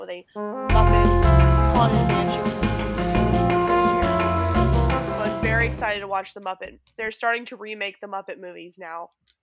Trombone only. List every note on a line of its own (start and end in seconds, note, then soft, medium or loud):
0.36 0.55 G#3 medium
0.53 0.73 C4 medium
0.71 0.88 F4 loud
0.90 1.21 F4 loud
1.25 1.79 E4 loud
1.78 1.94 C4 medium
1.96 2.03 A#3 medium
2.13 2.20 C4 medium
2.30 2.78 G#3 medium
3.16 3.36 G#3 medium
3.34 3.53 C4 loud
3.51 3.68 F4 loud
3.69 4.01 F4 loud
4.03 4.52 E4 loud
4.55 4.63 F4 medium
4.73 4.89 A#3 medium
4.91 4.99 C4 medium
5.09 5.57 E4 loud